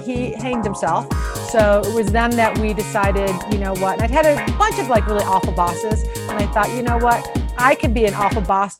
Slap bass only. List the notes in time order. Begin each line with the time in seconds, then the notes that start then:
0.15 C#2
0.29 muted slap bass stroke
0.39 C#3
0.53 muted slap bass stroke
0.63 C#2
0.87 C#3
1.11 G#1
1.35 G#2
1.49 muted slap bass stroke
1.59 G#1
1.83 G#2
2.07 G#1
2.21 muted slap bass stroke
2.31 G#2
2.45 muted slap bass stroke
2.55 G#1
2.79 C#3
3.03 C#2
3.27 C#3
3.41 muted slap bass stroke
3.51 C#2
3.75 C#3
3.99 C#2
4.13 muted slap bass stroke
4.23 C#3
4.37 muted slap bass stroke
4.47 C#2
4.71 C#3
4.95 G#1
5.19 G#2
5.33 muted slap bass stroke
5.43 G#1
5.67 G#2
5.91 G#1
6.05 muted slap bass stroke
6.16 G#2
6.29 muted slap bass stroke
6.39 G#1
6.64 C#3
6.87 C#2
7.12 C#3
7.25 muted slap bass stroke
7.35 C#2
7.60 C#3
7.83 C#2
7.97 muted slap bass stroke
8.07 C#3
8.21 muted slap bass stroke
8.31 C#2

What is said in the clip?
he hanged himself. So it was then that we decided, you know what, and I'd had a bunch of like really awful bosses, and I thought, you know what, I could be an awful boss